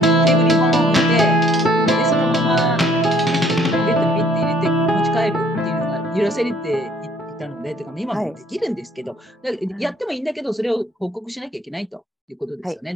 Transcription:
Already playing: C3 E3 A3 E4 A4
0.01 A3 E4 C5, closed hi-hat
0.06 E5
0.27 D4, closed hi-hat
0.50 E4, closed hi-hat
0.73 D4, closed hi-hat
0.95 E4, snare, clap, closed hi-hat
1.19 G#4, closed hi-hat
1.42 closed hi-hat
1.48 closed hi-hat
1.54 closed hi-hat
1.59 closed hi-hat
1.65 A4
1.86 B2 A3 E4 C5, closed hi-hat
1.91 D5
2.12 D4
2.34 E4, closed hi-hat
2.57 D4, closed hi-hat
2.80 E4, snare, clap, closed hi-hat
3.04 G#4, closed hi-hat
3.11 closed hi-hat
3.19 closed hi-hat
3.27 snare, closed hi-hat
3.34 snare, closed hi-hat
3.42 snare, closed hi-hat
3.50 A4, snare, closed hi-hat
3.58 snare
3.65 snare
3.70 A3 E4 C5
3.75 E5
3.96 D4
4.19 E4
4.42 D4
4.65 E4
4.88 G#4
5.34 A4
5.55 A3 E4 A4 C5
5.60 E5
5.81 D4
6.04 E4
6.27 D4
6.50 E4
6.72 A3 E4 G#4 C5 E5
7.19 A4
7.39 C3 E3 A3 E4 C5
7.45 E5
7.66 D4
7.88 E4
8.12 D4
8.34 E4
8.58 G#4
9.04 A4
9.24 A3 E4 C5
9.29 D5
9.50 D4
9.73 E4
9.96 D4
10.19 E4
10.43 G#4
10.88 A4

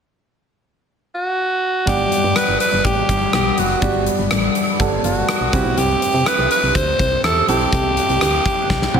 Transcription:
1.15 F#4
1.86 G1 G3 B3 D4 G4 F#5 B5 D6, kick, closed hi-hat
2.12 closed hi-hat
2.24 G2
2.36 B4, cross-stick, closed hi-hat
2.49 G1
2.60 B4, closed hi-hat
2.73 G1
2.85 A1 G4, kick, closed hi-hat
3.09 G1, kick, closed hi-hat
3.33 B1 G4, cross-stick, closed hi-hat
3.58 F#1 F#4, closed hi-hat
3.81 G1 G3 B3 D4 G4, kick, closed hi-hat
4.06 closed hi-hat
4.19 G1
4.31 A1, cross-stick, closed hi-hat
4.55 closed hi-hat
4.79 G1 G3 B3 D4 A4, kick, closed hi-hat
5.04 G1 F#4, closed hi-hat
5.28 cross-stick, closed hi-hat
5.41 B1
5.52 C2 G3 C4 E4 G4 E5 C6 E6, kick, closed hi-hat
5.65 B1
5.78 C2 G4, closed hi-hat
6.02 closed hi-hat
6.14 C3
6.26 B4, cross-stick, closed hi-hat
6.38 C2
6.51 B4, closed hi-hat
6.63 C2
6.75 D2 C5, kick, closed hi-hat
6.99 C2, kick, closed hi-hat
7.24 E2 A4, cross-stick, closed hi-hat
7.47 B1 G3 C4 E4 G4 A4 F#6, closed hi-hat
7.72 C2, kick, closed hi-hat
7.97 closed hi-hat
8.09 C2, closed hi-hat
8.21 D2, cross-stick, closed hi-hat
8.45 kick, closed hi-hat
8.70 C2, kick, snare
8.82 snare
8.94 C2 G3 C4 E4 F#5, high tom

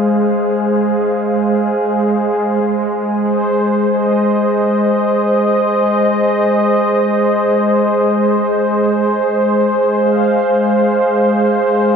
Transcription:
Already playing: G#3 G#4 C5 F5
2.60 G#3
2.93 G#4
3.21 C5
3.90 D#5
9.99 F5

